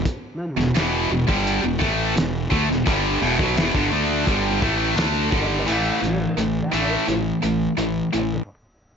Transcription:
<<
  \new Staff \with { instrumentName = "Distorted electric guitar" } { \clef bass \time 4/4 \key a \lydian \tempo 4 = 85 r8. <e, b,>16 <e, b, e>8 <e, b,>16 <g, d g>8 <e, b,>16 <a, e a>8 <e, b,>8 <d a>16 <e, b,>16 | <g, d g>8 <e, b,>16 <b, fis>16 <e, b,>16 <g, d>16 <d a d'>8 <g, d g>8 <a, e a>8 <d a d'>8 <g, d g>8 | <a, e a>8 <a, e>8 <a, e>8 <a, e a>8 <a, e>8 <a, e>8 <a, e>8 <a, e>8 | }
  \new Staff \with { instrumentName = "Fingered electric bass" } { \clef bass \time 4/4 \key a \lydian r8. e,,16 e,,8 e,,16 g,,8 e,,16 a,,8 e,,8 d,16 e,,16 | g,,8 e,,16 b,,16 e,,16 g,,16 d,8 g,,8 a,,8 d,8 g,,8 | a,,8 a,,8 a,,8 a,,8 a,,8 a,,8 a,,8 a,,8 | }
  \new DrumStaff \with { instrumentName = "Drums" } \drummode { \time 4/4 <hh bd>8. sn16 <hh sn>8. bd16 hh8 bd8 <hh sn>8 bd16 sn16 | <hh bd>8. <bd sn>16 <hh sn>16 bd8. <hh bd>8 bd8 <hh sn>8 bd8 | cymc8 hh8 hh8 hh8 hh8 hh8 hh8 hh8 | }
>>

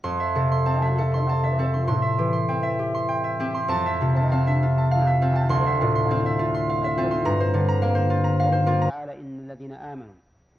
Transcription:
<<
  \new Staff \with { instrumentName = "Harp" } { \time 3/4 \key f \major \tempo 4 = 101 << { c'''2. | c'''2. | a''2. | c'''2. |
bes''2. | } \\ { r16 e''16 a'16 c'''16 a''16 e''16 a'16 c'''16 a''16 e''16 a'16 c'''16~ | c'''16 e''16 g'16 c'''16 g''16 e''16 g'16 c'''16 g''16 e''16 g'16 c'''16~ | c'''16 e''16 f'16 a''16 f''16 e''16 f'16 a''16 f''16 e''16 f'16 a''16~ | a''16 e''16 f'16 c'''16 f''16 e''16 f'16 c'''16 f''16 e''16 f'16 c'''16~ |
c'''16 c''16 f'16 bes''16 f''16 c''16 f'16 bes''16 f''16 c''16 f'16 bes''16 | } >> }
  \new Staff \with { instrumentName = "Harp" } { \clef bass \time 3/4 \key f \major f,8 c8 c'4. c'8 | a,8 e8 c'4. c'8 | f,8 c8 c'4. c'8 | d,8 a,8 c'4. c'8 |
g,8 d8 bes4. bes8 | }
>>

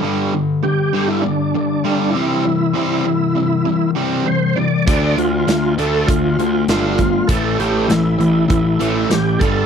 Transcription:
<<
  \new Staff \with { instrumentName = "Tonewheel organ" } { \time 4/4 \key a \minor \tempo 4 = 99 r4 g'8. e'16 d'4. e'8~ | e'2~ e'8 r8 c''8 d''8 | d''8 f'4 a'8 f'4 f'4 | a'8 g'8 e'4 e'4 g'8 a'8 | }
  \new Staff \with { instrumentName = "Distorted electric guitar" } { \clef bass \time 4/4 \key a \minor <g, d g>8 <g, d>8 <g, d>8 <g, d g>8 <g, d>8 <g, d>8 <g, d g>8 <c e g>8 | <c e>8 <c e g>8 <c e>8 <c e>8 <c e>8 <c e g>8 <c e>8 <c e>8 | <d a d'>8 <d a>8 <d a>8 <d a d'>8 <d a>8 <d a>8 <d a d'>8 <d a>8 | <a, e a>8 <a, e a>8 <a, e>8 <a, e>8 <a, e>8 <a, e a>8 <a, e>8 <g, d g>8 | }
  \new Staff \with { instrumentName = "Overdriven electric guitar" } { \clef bass \time 4/4 \key a \minor <g, d g>8 <g, d>8 <g, d>8 <g, d g>8 <g, d>8 <g, d>8 <g, d g>8 <c g c'>8 | <c g>8 <c g c'>8 <c g>8 <c g>8 <c g>8 <c g c'>8 <c g>8 <c g>8 | <d a d'>8 <d a>8 <d a>8 <d a d'>8 <d a>8 <d a>8 <d a d'>8 <d a>8 | <a, e a>8 <a, e a>8 <a, e>8 <a, e>8 <a, e>8 <a, e a>8 <a, e>8 <g, d g>8 | }
  \new Staff \with { instrumentName = "Picked electric bass" } { \clef bass \time 4/4 \key a \minor r1 | r1 | d,8 d,8 d,8 d,8 d,8 d,8 g,,4 | a,,8 a,,8 a,,8 a,,8 a,,8 a,,8 a,,8 g,,8 | }
  \new DrumStaff \with { instrumentName = "Drums" } \drummode { \time 4/4 r4 r4 r4 r4 | r4 r4 r4 r4 | <hh bd>8 hh8 <hh sn>8 hh8 <hh bd>8 hh8 <hh sn>8 <hh bd>8 | <hh bd>8 hh8 <hh sn>8 hh8 <hh bd>8 hh8 <hh sn>8 <hh bd>8 | }
>>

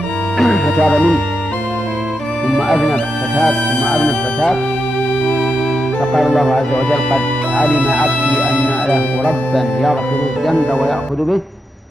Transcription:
<<
  \new Staff \with { instrumentName = "Violin" } { \time 3/4 \key g \dorian \tempo 4 = 82 bes''2 c'''4 | d'''4 g'''2 | \key a \minor g''2 a''4 | b''4 e'''2 |
g''8 a''4 b''8 a''4 | }
  \new Staff \with { instrumentName = "Viola" } { \time 3/4 \key g \dorian bes'2 c''4 | d''4 g''2 | \key a \minor g'2 a'4 | b'4 e''2 |
g'8 a'4 b'8 a'4 | }
  \new Staff \with { instrumentName = "Violin" } { \time 3/4 \key g \dorian e'4 d'4 f'8 e'8 | d'4 d'8 e'8 f'8 g'8~ | \key a \minor g'4 e'8 e'8 c'4 | d'4 e'4 d'4 |
c'2 b8 b8 | }
  \new Staff \with { instrumentName = "Cello" } { \clef bass \time 3/4 \key g \dorian g,2 a,4 | bes,2. | \key a \minor c2. | b,2. |
c2 d4 | }
>>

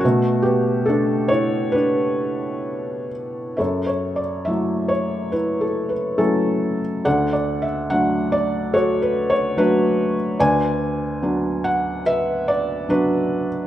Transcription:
<<
  \new Staff \with { instrumentName = "Felt piano" } { \time 4/4 \key b \minor \tempo 4 = 71 << { fis'8 g'8 a'8 cis''8 b'4. r8 | \key fis \minor \tuplet 3/2 { e''8 cis''8 d''8 } e''8 cis''8 \tuplet 3/2 { b'8 a'8 b'8 } a'8. r16 | \tuplet 3/2 { fis''8 d''8 e''8 } fis''8 d''8 \tuplet 3/2 { cis''8 b'8 cis''8 } b'8. r16 | gis''4. fis''8 e''8 d''8 b'8. r16 | } \\ { a8 b8 d'8 e'8 d'4. r8 | <a' cis''>2 e'4 <cis' e'>4 | <a' d''>2 <fis' a'>4 fis'4 | <b' d''>2 b'4 <d' fis'>4 | } >> }
  \new Staff \with { instrumentName = "Felt piano" } { \time 4/4 \key b \minor b,4 <a b>2. | \key fis \minor fis,4 <fis a e'>4 r4 <fis a>4 | d,4 <fis a d'>4 r4 <fis a d'>4 | d,4 <fis b d'>4 r4 <fis b>4 | }
>>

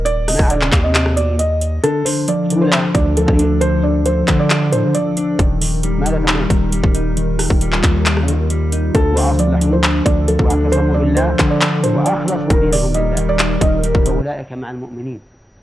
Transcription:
<<
  \new Staff \with { instrumentName = "Felt piano" } { \time 4/4 \key d \phrygian \tempo 4 = 135 d''8 ees''8 d''8. ees''8. d''8 ees''4 | a'8 c''8 d''8. c''8. d''8 a'4 | c''8 d''8 c''8. d''8. c''8 d''4 | r1 |
r1 | a'8 c''8 d''8. c''8. d''8 a'4 | c''8 d''8 c''8. d''8. c''8 d''4 | bes'8 d''8 ees''8. d''8. ees''8 bes'4 | }
  \new Staff \with { instrumentName = "Analog synth pad" } { \time 4/4 \key d \phrygian << { r1 | <f a'>1~ | <f a'>1 | <g bes'>1~ |
<g bes'>1 | <f a'>1~ | <f a'>1 | <g bes'>1 | } \\ { r1 | d'1~ | d'1 | ees'1 |
f'1 | d'1~ | d'1 | ees'1 | } >> }
  \new Staff \with { instrumentName = "Clean electric guitar" } { \clef bass \time 4/4 \key d \phrygian r1 | d8 d8 f8 d4 d8 f8 d'8 | d8 d8 f8 d4 d8 f8 d'8 | ees8 ees8 g8 ees4 ees8 g8 ees'8 |
ees8 ees8 g8 ees4 ees8 g8 ees'8 | d8 d8 f8 d4 d8 f8 d'8 | d8 d8 f8 d4 d8 f8 d'8 | ees8 ees8 g8 ees4 ees8 g8 ees'8 | }
  \new Staff \with { instrumentName = "808-style bass" } { \clef bass \time 4/4 \key d \phrygian ees,,8. ees,,8. ees,2~ ees,8 | r2 r8 d,8. d,8.~ | d,4. d4 a,16 d16 r4 | ees,,2~ ees,,8 ees,,8. ees,,8.~ |
ees,,8. ees,,8. ees,2~ ees,8 | d,2~ d,8 d,8. d,8.~ | d,4. d4 a,16 d16 r4 | ees,,2~ ees,,8 ees,,8. ees,,8. | }
  \new DrumStaff \with { instrumentName = "Drums" } \drummode { \time 4/4 hh8 <hho ss>16 bd16 hh16 hc16 <hc hh bd>8 <hc hh>16 ss16 hh8 hh8 hh8 | hh8 hho8 hh8 hh8 <hc hh>8 <hh bd>8 hh16 bd16 hh8 | hh4 hh8 <hc hh bd>8 <hc hh>8 hh8 hh8 hh8 | <hh bd>8 hho8 hh8 hh8 <hc hh>8 <hh bd>8 hh16 bd16 hh8 |
hh8 <hho ss>16 bd16 hh16 hc16 <hc hh bd>8 <hc hh>16 ss16 hh8 hh8 hh8 | <hh bd>8 hho8 hh8 hh8 <hc hh>8 <hh bd>8 hh16 bd16 hh8 | hh4 hh8 <hc hh bd>8 <hc hh>8 hh8 hh8 hh8 | <hh bd>8 hho8 hh8 hh8 <hc hh>8 <hh bd>8 hh16 bd16 hh8 | }
>>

